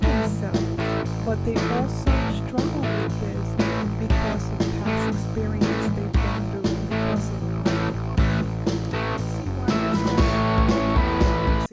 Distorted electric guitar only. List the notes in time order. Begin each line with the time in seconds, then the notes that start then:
0.02 A2 E3 A3
0.78 A2 E3 A3
1.56 A2 E3 A3
2.07 A2 E3 A3
2.83 A2 E3 A3
3.59 A2 E3 A3
4.10 A2 E3 A3
4.85 A2 E3 A3
5.63 A2 E3 A3
6.14 A2 E3 A3
6.91 A2 E3 A3
7.66 A2 E3 A3
8.18 A2 E3 A3
8.93 A2 E3 A3
9.70 A2 E3 A3
10.18 A2 E3
10.23 A3
10.95 E3 A3
11.00 A2